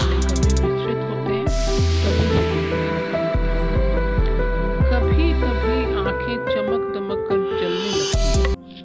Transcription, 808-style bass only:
0.01 C2
0.43 C2
1.47 E1
1.78 E2
3.34 E1
3.76 G1
4.18 E1
4.80 C2
5.01 E2
5.11 C2
8.14 E1
8.34 B1

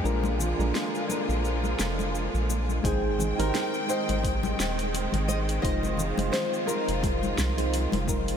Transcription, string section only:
Already playing: G#3 A#3
0.04 D3 F3 F4
2.84 G#3 C4 G5
5.64 F3 F4

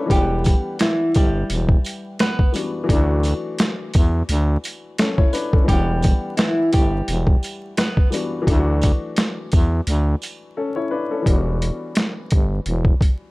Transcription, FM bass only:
0.10 E1
1.16 G1
1.50 E1
2.89 D2
3.95 E2
4.29 D2
5.68 E1
6.74 G1
7.08 E1
8.47 D2
9.53 E2
9.87 D2
11.26 E1
12.32 G1
12.66 E1

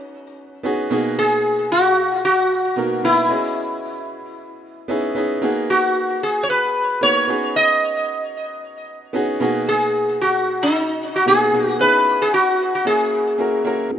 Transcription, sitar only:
Already playing: C#4
1.19 G#4
1.72 F#4
2.25 F#4
3.05 E4
5.70 F#4
6.23 G#4
6.43 C#5
6.50 B4
7.03 C#5
7.56 D#5
9.69 G#4
10.21 F#4
10.63 D#4
11.16 F#4
11.28 G#4
11.81 B4
12.22 G#4
12.34 F#4
12.75 F#4
12.87 G#4

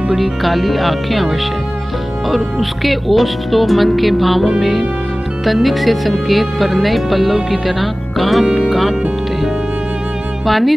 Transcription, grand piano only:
Already playing: B2 B3 D4 F#4 C#5 D5
0.68 C#3 G#3 C#4 F4 C5
0.76 C#5
1.92 G#3 C#4 F4 B4
3.17 A#2 B2 C#4 F#4 B4
3.24 D#4
4.41 A2 A3 C#4 G4 B4
5.66 D3 A3 C#4 F#4 C#5
6.92 D3 A3 F#4 C#5
8.16 C3 G#3 D#4 F#4 C5
9.42 G#3 D#4 F#4 D#5

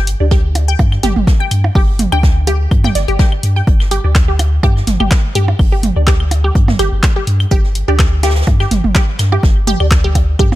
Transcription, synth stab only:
0.20 D4 G4 D5
2.12 D4 G4 D5
4.04 D4 G4 D5
5.96 D4 G4 D5
7.88 D4 G4 D5
9.80 D4 G4 D5

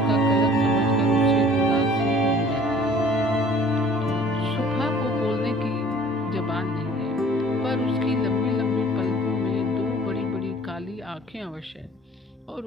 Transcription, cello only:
Already playing: A2
0.51 A2
1.49 A2
2.48 A2
3.51 A2
4.57 A2
5.72 A2
6.95 A2

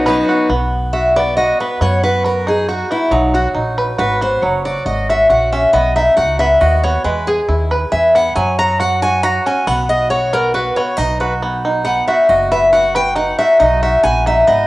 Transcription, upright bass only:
Already playing: B1
0.49 B1
1.81 F#2
3.11 B1
3.55 A#1
3.99 G#1
4.42 F#1
4.86 G#1
5.30 A#1
5.73 B1
6.18 C#2
6.62 D#2
7.05 E2
7.49 D#2
7.92 E2
8.36 F#2
9.67 B1
10.98 B1
12.29 F#1
13.61 B1
14.04 A#1
14.48 G#1

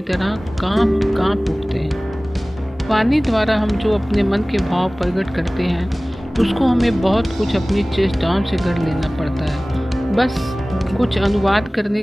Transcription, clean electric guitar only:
0.12 F2 C3 D#3
0.35 F2 C3
0.58 F2 C3
0.80 F2 C3
1.02 F2 C3 D#3
1.23 F2 C3
1.46 F2 C3
1.69 F2 C3
1.91 C3 D#3 G3
2.14 C3 D#3
2.36 C3 D#3
2.58 C3 D#3
2.79 C3 D#3 G3
3.02 C3 D#3
3.24 C3 D#3
3.46 C3 D#3
3.68 A#2 D3 A#3
3.91 A#2 D3
4.13 A#2 D3
4.35 A#2 D3
4.57 A#2 D3 A#3
4.79 A#2 D3
5.01 A#2 D3
5.24 A#2 D3
5.45 F2 C3 D#3
5.68 F2 C3
5.90 F2 C3
6.12 F2 C3
6.35 F2 C3 D#3
6.57 F2 C3
6.80 F2 C3
7.02 F2 C3
7.24 F2
7.69 C4
7.91 D#3
8.13 G#3
8.35 C4
8.58 F4
8.80 G#3
9.02 C3
9.46 C4
9.70 D#3
9.91 G3
10.13 C4
10.35 G4
10.58 G3
10.81 A#2
11.25 C4
11.48 D3

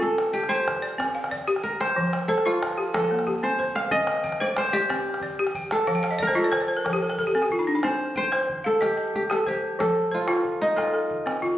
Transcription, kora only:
0.02 A4
0.33 G4
0.49 C5
1.63 A#4
1.80 C5
2.28 A4
2.46 F4
2.94 A4
3.43 C5
3.75 F5
3.91 D#5
4.41 D5
4.58 C5
4.73 G4
5.72 A4
6.22 A#4
6.39 A4
7.84 C5
8.17 C5
8.66 A4
8.82 G4
9.16 G4
9.32 A4
9.48 G4
9.80 A4
10.14 F4
10.62 D#4
10.77 F4

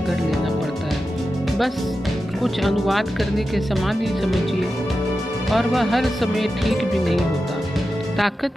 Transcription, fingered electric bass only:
0.04 F1
0.34 F#1
0.77 F#1
0.91 E1
1.19 F#1
1.76 B1
2.06 A1
2.33 A#1
2.62 B1
3.06 B1
3.20 C#2
3.49 C#2
4.05 B1
4.34 A1
4.62 A#1
4.90 B1
5.34 B1
5.48 A1
5.75 B1
6.04 B2
6.19 F#2
6.48 B1
6.62 F#1
6.90 E1
7.06 F1
7.18 F#1
7.63 F#1
7.76 A1
8.05 A1

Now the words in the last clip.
गढ़ लेना पड़ता है। बस कुछ अनुवाद करने के समान ही समझिए। और वह हर समय ठीक भी नहीं होता। ताकत